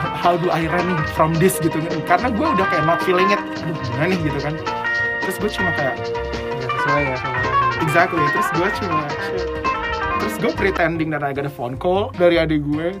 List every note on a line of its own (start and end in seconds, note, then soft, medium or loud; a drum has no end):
0.00 0.22 G3 medium
0.00 0.22 A#4 medium
0.00 0.22 D#5 soft
0.05 0.12 C2 medium
0.05 0.22 D#4 medium
0.05 0.23 A4 medium
0.05 floor tom medium
0.05 shekere soft
0.15 high conga medium
0.15 low conga medium
0.23 0.38 C2 loud
0.23 0.61 C3 medium
0.23 4.63 C5 medium
0.23 4.63 D#5 medium
0.23 0.60 D#5 medium
0.23 6.85 A#5 medium
0.23 kick medium
0.23 crash medium
0.23 muted conga loud
0.23 low agogo medium
0.23 shekere medium
0.32 shekere soft
0.43 1.37 A#4 medium
0.43 ride medium
0.43 low conga loud
0.51 shekere medium
0.60 0.98 D#5 medium
0.60 muted steel-string acoustic guitar stroke medium
0.60 ride medium
0.60 low conga soft
0.69 0.78 G3 medium
0.69 high conga medium
0.69 low conga medium
0.78 1.07 C2 loud
0.78 0.88 A#3 medium
0.78 snare medium
0.78 ride medium
0.78 muted conga medium
0.78 low agogo medium
0.78 shekere medium
0.88 0.98 D4 medium
0.97 2.07 G3 medium
0.97 1.09 D#4 medium
0.97 1.35 D#5 medium
0.97 ride soft
0.97 low conga loud
0.97 shekere soft
1.06 shekere medium
1.16 1.30 G2 medium
1.16 ride soft
1.16 low agogo medium
1.26 high conga medium
1.26 low conga medium
1.34 1.77 G2 medium
1.34 1.71 C3 medium
1.34 1.71 D#5 medium
1.34 kick medium
1.34 ride medium
1.34 muted conga medium
1.34 low conga soft
1.34 shekere medium
1.53 1.90 A#4 medium
1.53 ride soft
1.53 low conga medium
1.53 shekere soft
1.62 shekere medium
1.71 2.79 D#3 medium
1.71 2.07 D#5 medium
1.71 ride soft
1.71 low agogo medium
1.71 shekere soft
1.81 high conga medium
1.81 low conga medium
1.81 shekere soft
1.90 2.18 C3 loud
1.90 2.47 A#4 medium
1.90 snare medium
1.90 ride medium
1.90 muted conga medium
1.90 shekere medium
2.08 2.43 G3 medium
2.08 2.43 D#5 medium
2.08 snare soft
2.08 ride soft
2.08 low conga medium
2.08 low agogo medium
2.18 shekere medium
2.26 2.41 G2 medium
2.26 ride medium
2.36 low conga medium
2.36 shekere soft
2.44 2.60 C2 loud
2.44 2.82 C3 medium
2.44 2.62 D#4 medium
2.44 2.63 F4 medium
2.44 kick medium
2.44 ride medium
2.44 muted conga medium
2.44 low agogo medium
2.44 shekere medium
2.55 shekere soft
2.63 2.80 D#4 medium
2.63 3.15 G4 loud
2.63 ride medium
2.63 low conga medium
2.73 shekere medium
2.81 3.91 D#3 medium
2.81 2.99 D#4 medium
2.81 ride medium
2.81 low conga soft
2.92 high conga medium
2.92 low conga medium
3.00 3.29 C2 loud
3.00 3.18 D#4 medium
3.00 snare medium
3.00 ride medium
3.00 muted conga medium
3.00 low agogo medium
3.00 shekere medium
3.18 4.28 G3 medium
3.18 3.55 D#4 medium
3.18 3.37 F4 medium
3.18 ride medium
3.18 low conga medium
3.18 shekere soft
3.28 shekere medium
3.37 3.52 G2 medium
3.37 muted clean electric guitar stroke medium
3.37 ride medium
3.37 low agogo medium
3.48 high conga medium
3.48 low conga medium
3.55 3.98 G2 medium
3.55 3.93 C3 medium
3.55 muted steel-string acoustic guitar stroke medium
3.55 kick medium
3.55 ride medium
3.55 muted conga medium
3.55 low conga soft
3.55 shekere medium
3.74 4.11 A#4 medium
3.74 ride medium
3.74 low conga medium
3.74 shekere soft
3.84 shekere medium
3.92 4.66 D#3 medium
3.92 4.28 D#5 medium
3.92 ride medium
3.92 low agogo medium
3.92 shekere soft
4.02 high conga medium
4.02 low conga medium
4.02 shekere soft
4.11 4.39 C3 loud
4.11 4.65 A#4 medium
4.11 snare medium
4.11 ride medium
4.11 muted conga medium
4.11 shekere medium
4.29 4.64 G3 medium
4.29 4.64 D#5 medium
4.29 snare soft
4.29 ride medium
4.29 low conga medium
4.29 low agogo medium
4.39 shekere medium
4.48 4.62 A1 loud
4.48 ride soft
4.58 high conga medium
4.58 low conga medium
4.58 shekere soft
4.66 4.81 A#1 loud
4.66 5.41 A#2 medium
4.66 4.85 F4 medium
4.66 4.84 A4 medium
4.66 6.87 D5 medium
4.66 9.07 F5 medium
4.66 kick medium
4.66 ride medium
4.66 muted conga medium
4.66 low agogo medium
4.66 shekere loud
4.76 shekere soft
4.85 5.03 F4 medium
4.85 5.36 A#4 loud
4.85 ride medium
4.94 shekere medium
5.03 6.14 A#3 medium
5.03 5.22 F4 medium
5.03 ride soft
5.14 high conga medium
5.14 low conga medium
5.21 5.51 A#1 loud
5.21 5.40 F4 medium
5.21 snare medium
5.21 ride medium
5.21 muted conga medium
5.21 low agogo medium
5.21 shekere medium
5.40 5.77 F2 medium
5.40 5.77 F4 medium
5.40 ride soft
5.40 low conga medium
5.40 shekere soft
5.49 shekere medium
5.58 5.73 F2 medium
5.58 5.93 A#4 medium
5.58 ride soft
5.58 low agogo medium
5.68 high conga medium
5.68 low conga medium
5.77 6.20 F2 medium
5.77 6.51 A#2 medium
5.77 6.86 F4 medium
5.77 kick medium
5.77 ride medium
5.77 muted conga medium
5.77 low conga soft
5.77 shekere medium
5.96 6.32 A#4 medium
5.96 ride medium
5.96 low conga medium
5.96 shekere soft
6.05 shekere medium
6.14 6.86 A#3 medium
6.14 6.50 D5 medium
6.14 ride medium
6.14 low agogo medium
6.14 shekere soft
6.24 high conga medium
6.24 low conga medium
6.24 shekere soft
6.33 6.61 A#2 loud
6.33 6.86 A#4 medium
6.33 snare medium
6.33 ride medium
6.33 muted conga loud
6.33 shekere medium
6.51 6.88 F2 medium
6.51 6.86 D5 medium
6.51 ride medium
6.51 low conga medium
6.51 low agogo medium
6.61 shekere medium
6.69 6.84 G1 loud
6.69 6.78 D5 medium
6.69 ride medium
6.78 6.87 B4 medium
6.78 high conga medium
6.78 low conga medium
6.78 shekere soft
6.87 7.03 F1 loud
6.87 7.43 A4 medium
6.87 6.97 C5 loud
6.87 9.08 G5 medium
6.87 9.08 A5 medium
6.87 muted steel-string acoustic guitar stroke medium
6.87 kick medium
6.87 ride medium
6.87 muted conga medium
6.87 low conga soft
6.87 low agogo medium
6.87 shekere medium
6.97 7.06 A#4 medium
6.97 shekere soft
7.06 7.24 F4 medium
7.06 7.15 A4 loud
7.06 ride medium
7.06 low conga loud
7.15 7.24 G4 medium
7.15 shekere medium
7.24 8.18 C4 medium
7.24 7.99 F4 medium
7.24 7.34 A4 medium
7.24 ride medium
7.24 shekere soft
7.34 7.43 A#4 medium
7.34 high conga medium
7.43 7.72 F1 loud
7.43 7.62 A4 medium
7.43 7.52 C5 medium
7.43 snare medium
7.43 ride medium
7.43 muted conga medium
7.43 low agogo medium
7.43 shekere medium
7.53 7.61 C#5 loud
7.53 low conga soft
7.53 shekere soft
7.61 7.97 F2 medium
7.61 9.08 A4 medium
7.61 7.70 C5 medium
7.61 ride medium
7.61 low conga medium
7.61 shekere soft
7.71 7.79 A#4 medium
7.71 shekere medium
7.80 7.95 C2 medium
7.80 7.88 A4 medium
7.80 ride soft
7.80 low conga soft
7.80 low agogo medium
7.80 shekere soft
7.89 7.98 G4 medium
7.89 high conga medium
7.89 low conga medium
7.89 shekere soft
7.98 8.41 C2 medium
7.98 8.71 F2 medium
7.98 8.54 F4 medium
7.98 8.08 A4 medium
7.98 kick medium
7.98 ride medium
7.98 muted conga medium
7.98 shekere medium
8.08 8.17 G4 medium
8.17 8.35 C4 medium
8.17 8.26 F4 loud
8.17 ride soft
8.17 low conga loud
8.26 8.36 D#4 medium
8.26 low conga soft
8.26 shekere medium
8.36 9.10 C4 medium
8.36 8.45 F4 medium
8.36 kick medium
8.36 ride medium
8.36 low agogo medium
8.45 8.54 G4 medium
8.45 high conga medium
8.45 low conga medium
8.54 8.82 F2 loud
8.54 8.72 F4 medium
8.54 8.64 A4 loud
8.54 snare medium
8.54 ride medium
8.54 muted conga medium
8.54 shekere medium
8.64 8.72 A#4 medium
8.64 low conga soft
8.64 shekere soft
8.72 9.09 F2 medium
8.72 9.08 F4 medium
8.72 8.91 A4 medium
8.72 ride soft
8.72 low conga medium
8.72 low agogo medium
8.82 shekere medium
8.91 9.05 B1 loud
8.91 9.00 F4 medium
8.91 ride medium
8.91 shekere soft
9.00 muted clean electric guitar stroke medium
9.00 high conga medium
9.00 shekere soft
9.09 9.24 C2 loud
9.09 9.47 C3 medium
9.09 9.45 D#3 medium
9.09 9.19 D#4 medium
9.09 9.84 D#4 medium
9.09 9.28 A#4 medium
9.09 10.77 C5 medium
9.09 10.77 D#5 medium
9.09 10.20 D#5 medium
9.09 10.77 A#5 medium
9.09 kick medium
9.09 ride medium
9.09 muted conga medium
9.09 low agogo medium
9.09 shekere medium
9.19 9.24 G3 medium
9.19 shekere soft
9.28 9.66 A#4 medium
9.28 ride soft
9.28 low conga loud
9.38 shekere medium
9.46 10.56 D#3 medium
9.46 ride medium
9.46 low conga soft
9.56 high conga medium
9.56 low conga medium
9.65 9.93 C2 loud
9.65 10.39 A#4 medium
9.65 9.74 C5 medium
9.65 snare medium
9.65 ride medium
9.65 muted conga loud
9.65 low agogo medium
9.65 shekere medium
9.74 9.83 A4 medium
9.83 10.77 G3 medium
9.83 10.76 D#4 medium
9.83 9.92 A#4 loud
9.83 ride medium
9.83 low conga loud
9.83 shekere soft
9.92 10.01 A4 medium
9.92 shekere medium
10.01 10.16 G2 medium
10.01 10.11 G4 medium
10.01 ride medium
10.01 low agogo medium
10.11 10.20 F4 medium
10.11 high conga medium
10.11 low conga medium
10.20 10.63 G2 medium
10.20 10.57 C3 medium
10.20 10.31 D#4 medium
10.20 muted steel-string acoustic guitar stroke medium
10.20 kick medium
10.20 ride medium
10.20 muted conga loud
10.20 low conga soft
10.20 shekere medium
10.39 10.77 A#4 medium
10.39 ride medium
10.39 low conga loud
10.39 shekere soft
10.49 shekere medium
10.58 10.77 D#3 medium
10.58 10.77 D#5 medium
10.58 ride medium
10.58 low agogo medium
10.58 shekere soft
10.67 high conga medium
10.67 low conga medium
10.67 shekere soft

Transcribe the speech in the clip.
How do I run nih from this gitu karena gue udah kayak not feeling it. Aduh gimana nih gitu kan? Terus gue cuma kayak nggak sesuai ya sama lo nih berarti Exactly, terus gue cuma shit. Terus gue pretending dan agak ada phone call dari adik gue.